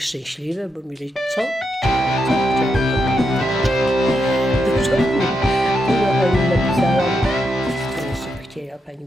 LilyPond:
<<
  \new Staff \with { instrumentName = "Lead electric guitar" } { \time 4/4 \key c \lydian \tempo 4 = 134 r2 r8 d''8 e''8 fis''8 | g''8. a''16 g''8. fis''16 g''8. g''16 fis''8 e''8 | c''2~ c''8 d''8 e''8 fis''8 | g''8. a''16 g''8. fis''16 e''8. a''16 g''8 fis''8 |
e''2. r4 | }
  \new Staff \with { instrumentName = "Overdriven electric guitar" } { \time 4/4 \key c \lydian r1 | <c g c' e' g' c''>2.~ <c g c' e' g' c''>8 <c g c' e' g' c''>8 | <c g c' e' g' c''>2.~ <c g c' e' g' c''>8 <c g c' e' g' c''>8 | <c g c' e' g' c''>2.~ <c g c' e' g' c''>8 <c g c' e' g' c''>8 |
<c g c' e' g' c''>2.~ <c g c' e' g' c''>8 <c g c' e' g' c''>8 | }
  \new Staff \with { instrumentName = "Overdriven electric guitar" } { \clef bass \time 4/4 \key c \lydian r1 | <c g c'>2.~ <c g c'>8 <c g c'>8 | <c g c'>2.~ <c g c'>8 <c g c'>8 | <c g c'>2.~ <c g c'>8 <c g c'>8 |
<c g c'>2.~ <c g c'>8 <c g c'>8 | }
  \new Staff \with { instrumentName = "Picked electric bass" } { \clef bass \time 4/4 \key c \lydian r1 | c,8 c,8 c,8 c,8 c,8 g,,8 c,8 a,,8 | c,8 c,8 c,8 c,8 c,8 g,,8 c,8 c,8 | c,8 c,8 c,8 c,8 c,8 g,,8 c,8 a,,8 |
c,8 c,8 c,8 c,8 c,8 g,,8 c,8 c,8 | }
  \new DrumStaff \with { instrumentName = "Drums" } \drummode { \time 4/4 hh4 hh4 hh4 hh4 | <hho bd>4 <hho sn>4 <hho bd>8 bd16 sn16 <hho sn>4 | <hho bd>4 <hho sn>4 <hho bd>8 bd16 sn16 <hho sn>4 | <hho bd>4 <hho sn>4 <hho bd>8 bd16 sn16 <hho sn>4 |
<hho bd>4 <hho sn>8. sn16 <hho bd>8 bd16 sn16 <hho sn>4 | }
>>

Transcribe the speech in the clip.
szczęśliwe, bo mieli co chciały, co chciały, to miały te dzieciaki. Dużo o nim, dużo o nim napisałam. Co jeszcze by chciała Pani